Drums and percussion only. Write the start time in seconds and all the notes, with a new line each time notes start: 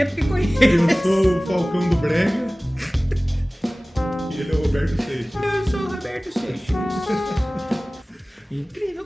0.08 closed hi-hat
0.21 kick, closed hi-hat
0.43 closed hi-hat
0.55 closed hi-hat
0.78 closed hi-hat
0.91 snare
1.12 closed hi-hat
1.23 kick, closed hi-hat
1.46 closed hi-hat
1.58 closed hi-hat
1.81 closed hi-hat
1.92 kick, snare, closed hi-hat
2.14 closed hi-hat
2.27 snare
2.49 closed hi-hat
2.59 closed hi-hat
2.81 closed hi-hat
2.94 kick, closed hi-hat
3.16 closed hi-hat
3.28 closed hi-hat
3.51 closed hi-hat
3.64 snare
3.84 closed hi-hat
3.96 kick, closed hi-hat
4.19 closed hi-hat
4.31 closed hi-hat
4.53 kick, closed hi-hat
4.64 kick, closed hi-hat
4.87 closed hi-hat
4.99 snare
5.21 closed hi-hat
5.32 closed hi-hat
5.54 closed hi-hat
5.67 kick, closed hi-hat
5.89 closed hi-hat
6.01 closed hi-hat
6.23 closed hi-hat
6.36 snare
6.56 closed hi-hat
6.67 kick, closed hi-hat
6.90 closed hi-hat
7.02 closed hi-hat
7.26 closed hi-hat
7.36 kick, snare, closed hi-hat
7.59 closed hi-hat
7.71 snare
7.93 closed hi-hat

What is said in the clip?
é porque Eu conhece. sou o Falcão do Brega. E ele é o Roberto Seixas. Eu sou o Roberto Seixas. Incrível